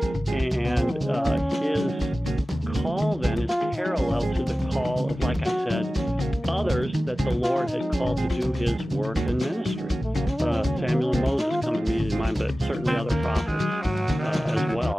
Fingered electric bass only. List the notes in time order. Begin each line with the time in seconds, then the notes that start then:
0.14 G#1
0.51 C#2
0.76 C#2
0.88 muted fingered electric bass stroke
1.00 C#3
1.27 D#2
2.13 A#1
2.51 D#2
2.75 D#2
2.88 muted fingered electric bass stroke
3.00 D#3
3.24 C#2
4.10 G#1
4.46 C#2
4.71 C#2
4.84 muted fingered electric bass stroke
4.96 C#3
5.21 D#2
6.07 A#1
6.44 D#2
6.69 D#2
6.82 muted fingered electric bass stroke
6.94 D#3
7.19 C#2
8.05 G#1
8.43 C#2
8.66 C#2
8.80 muted fingered electric bass stroke
8.91 C#3
9.16 D#2
10.01 A#1
10.40 D#2
10.64 D#2
10.77 muted fingered electric bass stroke
10.88 D#3
11.13 C#2
11.98 G#1
12.36 C#2
12.60 C#2
12.74 muted fingered electric bass stroke
12.86 C#3
13.10 D#2
13.48 D#3
13.85 G#2
14.09 D#3
14.46 D#3
14.82 D#2